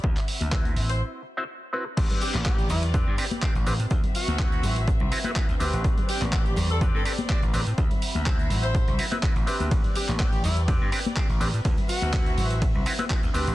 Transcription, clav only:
X:1
M:4/4
L:1/16
Q:"Swing 16ths" 1/4=124
K:Ador
V:1 name="Clav"
z4 [CEFB]6 z [CEFc] z2 [CEFB] z | [CDGB]4 [CDGB] z3 [CDGB]2 [CDGB] z [CDGc] z [CDGB] z | z4 [CEFB]6 [CEFB] [CEFB] [CEFB] z [CDGB]2- | [CDGB]4 [CDGB] z3 [CDGB]2 [CDGB] z [CDGc] z [CDGB] z |
z4 [CEFc]6 [CEFB] [CEFB] [CEFB] z [CDGB]2- | [CDGB]4 [CDGB] z3 [CDGB]2 [CDGB] z [CDGc] z [CDGB] z | z4 [CEFB]6 [CEFB] [CEFB] [CEFB] z [CDGB]2 |]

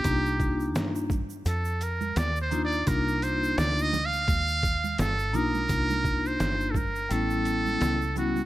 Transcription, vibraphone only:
X:1
M:4/4
L:1/8
Q:"Swing 16ths" 1/4=85
K:Cdor
V:1 name="Vibraphone"
[B,DEF]3 z4 [B,DEF] | [B,DEF]3 z4 [B,DEF] | [B,DEF]3 z [G,=B,^C=E]2 z [G,B,CE] |]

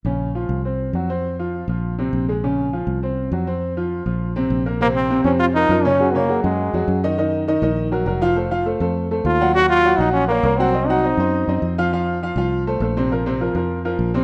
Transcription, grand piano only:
X:1
M:4/4
L:1/8
Q:1/4=202
K:Bbm
V:1 name="Grand piano"
[D,D]2 [F,F]2 [Cc]2 [G,G] [Cc]- | [Cc] [F,F]2 [F,F]2 [C,C]2 [A,A] | [D,D]2 [F,F]2 [Cc]2 [G,G] [Cc]- | [Cc] [F,F]2 [F,F]2 [C,C]2 [B,B] |
[C,Cc]2 [C,Cc] [C,Cc]2 [F,FB] [F,FB] [D,Dd] | [G,GA] [D,Dd] [G,GA] [G,GA]2 [G,GA]2 [E,Ee] | [E,Ee]2 [E,Ee] [E,Ee]2 [G,GB] [G,GB] [F,Ff] | [=A,=Ac] [F,Ff] [A,Ac] [A,Ac]2 [A,Ac]2 [G,Gg] |
[G,Gg]2 [G,Gg] [G,Gg]2 [B,Bd] [B,Bd] [G,Gg] | [Cce] [G,Gg] [Cce] [Cce]2 [Cce]2 [F,Ff] | [F,Ff]2 [F,Ff] [F,Ff]2 [=A,=Ac] [A,Ac] [C,Cc] | [F,FB] [C,Cc] [F,FB] [F,FB]2 [F,FB]2 [C,Cc] |]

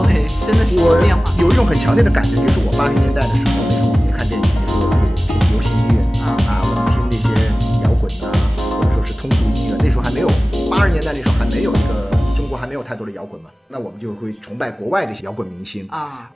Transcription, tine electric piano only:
X:1
M:4/4
L:1/16
Q:"Swing 16ths" 1/4=123
K:Bbm
V:1 name="Tine electric piano"
z3 [A,CEF] z2 [A,CEF] [A,CEF] [A,CEF] z4 [A,B,DF]3- | [A,B,DF]3 [A,B,DF] z2 [A,B,DF] [A,B,DF] [A,B,DF] z4 [A,B,DF]3 | z3 [A,CEF] z2 [A,CEF] [A,CEF] [A,CEF] z4 [A,B,DF]3- | [A,B,DF]3 [A,B,DF] z2 [A,B,DF] [A,B,DF] [A,B,DF] z4 [A,B,DF]3 |
z3 [A,CEF] z2 [A,CEF] [A,CEF] [A,CEF] z4 [A,B,DF]3- | [A,B,DF]3 [A,B,DF] z2 [A,B,DF] [A,B,DF] [A,B,DF] z4 [A,B,DF]3 | [A,B,DF] z2 [A,B,DF]2 z8 z3 |]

